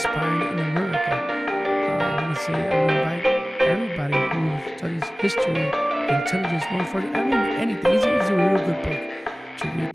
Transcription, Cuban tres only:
\new Staff \with { instrumentName = "Cuban tres" } { \time 4/4 \key f \major \tempo 4 = 169 bes8 d'4 bes'4 f'8 d'8 bes'8~ | bes'8 d'4 bes4 d'4 c''8 | <c' e' g'>8 r8 <c' e' g'>8 r8 <c' e' g'>8 r4 <c' e' g'>8 | r2 r8 bes'8 c''8 des''8 |
d''8 e''8 f''8 ges''8 g''8 bes''8 r4 | r8 bes'4. c''8 d''4. | r1 | }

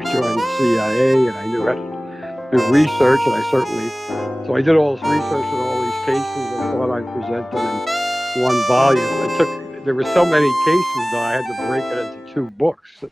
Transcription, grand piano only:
\new Staff \with { instrumentName = "Grand piano" } { \time 4/4 \key g \dorian \tempo 4 = 96 << { r2. g''8 e''16 c''16~ | c''16 r2. r8. | r2. r16 g''16 f''16 d''16~ | d''16 r2. r8. |
r1 | } \\ { <f c' e' g' aes' a'>4. r4 <f c' e' g' a'>4 r8 | <aes, c' ees' f' ges' bes'>4. r4 <aes, c' ees' f' ges' b' c''>4 r8 | <g, bes d' f' g' a'>4. r4 <g, bes d' f' a'>4 r8 | <b d' f' a'>4. r8 <e bis d' g' gis'>8 <e bis d' g' gis'>4 r8 |
<c' e' g' a'>4. r4 <c' e' g' a'>4 r8 | } >> }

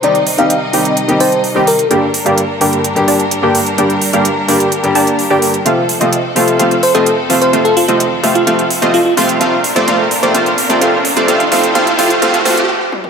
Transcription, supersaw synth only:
\new Staff \with { instrumentName = "Supersaw synth" } { \time 4/4 \key g \minor \tempo 4 = 128 <c' ees' g' ees'' g''>16 r8 <c' ees' g' ees'' f''>16 r8 <c' ees' g' ees'' g''>4 <c' ees' g' ees'' a''>8 r16 <c' ees' g' ees'' g''>16 r8 | <bes d' g' d'' g''>16 r8 <bes d' g' d'' f''>16 r8 <bes d' g' d'' g''>4 <bes d' g' d'' a''>8 r16 <bes d' g' d'' g''>16 r8 | <bes d' g' d'' g''>16 r8 <bes d' g' d'' f''>16 r8 <bes d' g' d'' g''>4 <bes d' g' d'' a''>8 r16 <bes d' g' d'' g''>16 r8 | <a c' f' c'' f''>16 r8 <a c' f' c'' ees''>16 r8 <a c' f' c'' f''>8 <a c' f' c'' f''>16 r8 <a c' f' c'' ees''>16 r8 <a c' f' c'' f''>8 |
<a c' f' c'' f''>16 r8 <a c' f' c'' ees''>16 r8 <a c' f' c'' f''>8 <a c' f' c'' f''>16 r8 <a c' f' c'' ees''>16 r8 <a c' f' c'' f''>8 | <a c' f' c'' f''>16 r8 <a c' f' c'' d''>16 <a c' f' c'' f''>16 r8 <a c' f' c'' d''>16 <a c' f' c'' f''>16 r8 <a c' f' c'' d''>16 <a c' f' c'' f''>16 r8 <a c' f' c'' d''>16 | <a c' f' c'' f''>16 r16 <a c' f' c'' f''>16 r16 <a c' f' c'' f''>16 r16 <a c' f' c'' f''>16 r16 <a c' f' c'' f''>16 r16 <a c' f' c'' f''>16 r4 r16 | }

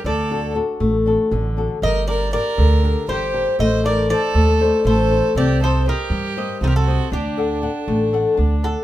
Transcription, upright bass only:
\new Staff \with { instrumentName = "Upright bass" } { \clef bass \time 7/8 \key d \phrygian \tempo 4 = 119 d,4. a,,4 a,,4 | g,,4. d,4 g,,4 | a,,4. ees,4 a,,4 | c,4. g,4 c,4 |
d,4. a,,4 d,4 | }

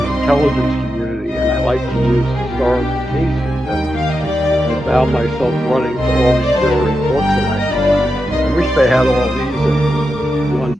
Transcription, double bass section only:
\new Staff \with { instrumentName = "Double bass section" } { \clef bass \time 2/4 \key c \minor \tempo 4 = 102 c,4. r8 | c,4 c,4 | b,,4 c,4 | ees,4 ees,4 |
d,4 ees,4 | \key g \minor c,4 d,4 | g,,4 g,,4 | c,4 c,4 |
d,4 d,4 | }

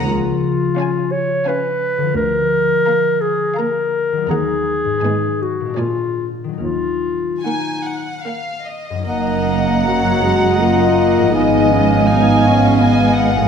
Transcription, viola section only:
\new Staff \with { instrumentName = "Viola section" } { \time 3/4 \key ees \minor \tempo 4 = 82 r4 des'4 des'4 | r4 bes4 bes4 | bes4 ces'4 bes4 | r4 bes4 bes4 |
bes4 ges8 aes8 bes8 bes8 | ces'4 ees'8 des'8 ces'4 | }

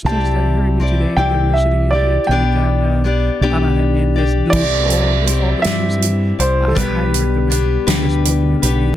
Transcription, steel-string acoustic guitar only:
\new Staff \with { instrumentName = "Steel-string acoustic guitar" } { \time 6/8 \key c \lydian \tempo 4. = 54 <c' e' g' d''>4 <c' e' g' d''>8 <c' e' g' d''>4 <e' g' d''>8 | <b d' g' d''>4 <b d' g' d''>8 <b d' g' d''>4 <d' g' d''>8 | <c' e' g' d''>4 <c' e' g' d''>8 <c' e' g' d''>4 <e' g' d''>8 | <b, g b d' g' b'>4 <b d' g' b'>8 <b, g b d' g' b'>4 <b d' g' b'>8 | }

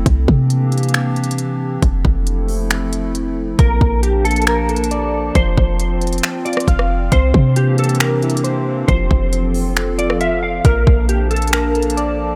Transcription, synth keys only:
\new Staff \with { instrumentName = "Synth keys" } { \time 4/4 \key bes \lydian \tempo 4 = 136 r1 | r1 | bes2~ bes8 a'8 d''4 | f2~ f8 f'8 f''4 |
c'2~ c'8 e'8 c''4 | f2~ f8 f'8 f''4 | bes2~ bes8 a'8 d''4 | }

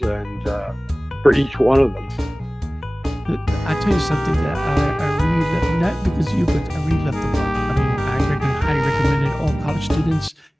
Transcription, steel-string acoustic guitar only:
\new Staff \with { instrumentName = "Steel-string acoustic guitar" } { \clef bass \time 4/4 \key gis \minor \tempo 4 = 140 r1 | r1 | <gis, dis gis b dis'>8 <gis b dis'>8 <dis gis b dis'>4 <gis, dis gis b dis'>4 <dis gis b dis'>4 | <gis, dis gis b dis'>8 <gis b dis'>8 <dis gis b dis'>4 <gis, dis gis b dis'>4 <dis gis b dis'>4 |
<g, dis g ais dis'>8 <g ais dis'>8 <dis g ais dis'>4 <g, dis g ais dis'>4 <dis g ais dis'>4 | <g, dis g ais dis'>8 <g ais dis'>8 <dis g ais dis'>4 <g, dis g ais dis'>4 <dis g ais dis'>8 <g ais dis'>8 | }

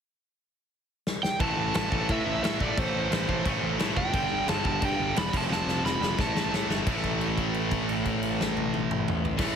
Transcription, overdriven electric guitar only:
\new Staff \with { instrumentName = "Overdriven electric guitar" } { \time 4/4 \key a \minor \tempo 4 = 176 r2. r8 g''8 | a''4 a''4 e''4 e''8 d''8 | c''2 r4. g''8~ | g''4 a''8 a''8 g''4 b''8 a''8 |
a''4 b''4 a''4 r4 | r1 | r1 | }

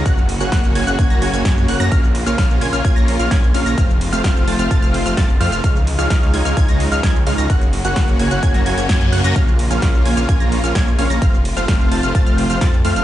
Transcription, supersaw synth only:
\new Staff \with { instrumentName = "Supersaw synth" } { \time 4/4 \key bes \minor \tempo 4 = 129 <bes des' ges' des'' ges''>16 r8 <bes des' ges' des'' ges''>16 <bes des' ges' des'' ges''>8 <bes des' ges' des'' aes''>16 <bes des' ges' des'' ges''>16 <bes des' ges' des'' aes''>16 <bes des' ges' des'' bes''>16 <bes des' ges' des'' aes''>16 <bes des' ges' des'' aes''>16 <bes des' ges' des'' aes''>8 <bes des' ges' des'' ges''>16 <bes des' ges' des'' bes''>16 | <bes des' f' des'' f''>16 r8 <bes des' f' des'' f''>16 <bes des' f' des'' f''>8 <bes des' f' des'' aes''>16 <bes des' f' des'' f''>16 <bes des' f' des'' aes''>16 <bes des' f' des'' bes''>8 <bes des' f' des'' f''>16 <bes des' f' des'' aes''>16 r16 <bes des' f' des'' f''>16 <bes des' f' des'' bes''>16 | <a c' f' c'' f''>16 r8 <a c' f' c'' f''>16 <a c' f' c'' f''>8 <a c' f' c'' a''>16 <a c' f' c'' f''>16 <a c' f' c'' a''>16 <a c' f' c'' f''>8 <a c' f' c'' f''>16 <a c' f' c'' a''>16 r16 <a c' f' c'' f''>16 <a c' f' c'' f''>16 | <aes ees' f' des'' f''>16 r8 <aes ees' f' des'' f''>16 <aes ees' f' des'' f''>8 <aes ees' f' des'' aes''>16 <aes ees' f' des'' f''>16 <aes ees' f' des'' aes''>16 <aes ees' f' des'' bes''>8 <aes ees' f' des'' f''>16 <aes ees' f' des'' aes''>16 r16 <aes ees' f' des'' f''>16 <aes ees' f' des'' bes''>16 |
<bes des' ges' des'' ges''>16 r8 <bes des' ges' des'' ges''>16 <bes des' ges' des'' ges''>8 <bes des' ges' des'' aes''>16 <bes des' ges' des'' ges''>16 <bes des' ges' des'' aes''>16 <bes des' ges' des'' bes''>16 <bes des' ges' des'' aes''>16 <bes des' ges' des'' aes''>16 <bes des' ges' des'' aes''>8 <bes des' ges' des'' ges''>16 <bes des' ges' des'' bes''>16 | <bes des' f' des'' f''>16 r8 <bes des' f' des'' f''>16 <bes des' f' des'' f''>8 <bes des' f' des'' aes''>16 <bes des' f' des'' f''>16 <bes des' f' des'' aes''>16 <bes des' f' des'' bes''>8 <bes des' f' des'' f''>16 <bes des' f' des'' aes''>16 r16 <bes des' f' des'' f''>16 <bes des' f' des'' bes''>16 | <a c' f' c'' f''>16 r8 <a c' f' c'' f''>16 <a c' f' c'' f''>8 <a c' f' c'' a''>16 <a c' f' c'' f''>16 <a c' f' c'' a''>16 <a c' f' c'' f''>8 <a c' f' c'' f''>16 <a c' f' c'' a''>16 r16 <a c' f' c'' f''>16 <a c' f' c'' f''>16 | }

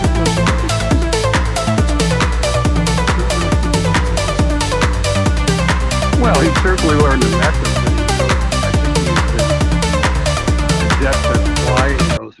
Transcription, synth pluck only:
\new Staff \with { instrumentName = "Synth pluck" } { \time 4/4 \key c \lydian \tempo 4 = 138 e'16 e'16 a'16 c''16 c''16 r16 e''16 e''16 e'16 e'16 a'16 c''16 c''16 r16 e''16 e''16 | d'16 d'16 a'16 b'16 b'16 r16 d''16 d''16 d'16 d'16 a'16 b'16 b'16 r16 d''16 d''16 | d'16 d'16 a'16 b'16 b'16 r16 d''16 d''16 d'16 d'16 a'16 b'16 r8 d''16 d''16 | d'16 d'16 g'16 c''16 c''16 r16 d''16 d''16 d'16 d'16 g'16 c''16 c''16 r16 d''16 d''16 |
d'16 d'16 g'16 c''16 c''16 r16 d''16 d''16 d'16 d'16 g'16 c''16 c''16 r16 d''16 d''16 | d'16 d'16 a'16 c''16 c''16 r16 d''16 d''16 d'16 d'16 a'16 c''16 r8 d''16 d''16 | d'16 d'16 a'16 c''16 c''16 r16 d''16 d''16 d'16 d'16 a'16 c''16 c''16 r16 d''16 d''16 | }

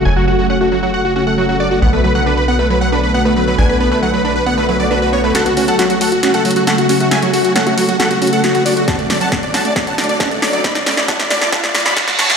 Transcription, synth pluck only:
\new Staff \with { instrumentName = "Synth pluck" } { \time 4/4 \key fis \minor \tempo 4 = 136 fis16 fis16 fis'16 r16 cis'16 a16 fis16 fis16 fis'16 r16 cis'16 a16 fis16 fis16 fis'16 r16 | b16 a16 fis16 fis16 d'16 r16 b16 a16 fis16 fis16 d'16 r16 b16 a16 fis16 fis16 | d'16 r16 b16 a16 fis16 fis16 d'16 r16 b16 a16 fis16 fis16 d'16 r16 b16 a16 | fis'16 r16 cis'16 a16 fis16 fis16 fis'16 r16 cis'16 a16 fis16 fis16 fis'16 r16 cis'16 a16 |
fis16 fis16 fis'16 r16 cis'16 a16 fis16 fis16 fis'16 r16 cis'16 a16 fis16 fis16 fis'16 r16 | cis'16 a16 fis16 fis16 d'16 r16 cis'16 a16 fis16 fis16 d'16 r16 cis'16 a16 fis16 fis16 | d'16 r16 cis'16 a16 fis16 fis16 d'16 r16 cis'16 a16 fis16 fis16 d'16 r16 cis'16 a16 | }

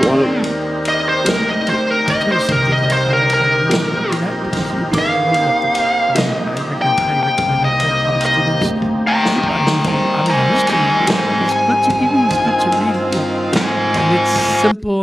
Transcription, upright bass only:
\new Staff \with { instrumentName = "Upright bass" } { \clef bass \time 12/8 \key c \minor \tempo 4. = 49 ees,4. d,4. c,4. bes,,4. | g,,4. bes,,4. c,4. d,4. | ees,4. aes,4. g,4. aes,4. | }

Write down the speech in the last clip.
one of them. The- the- I tell you something that I, I really love, not because you, but I really love the book. I mean, I rec- highly recommend it. All college students, everybody who's, who, I mean, history. I mean, it's good to even it's good to read, if, and it's simple,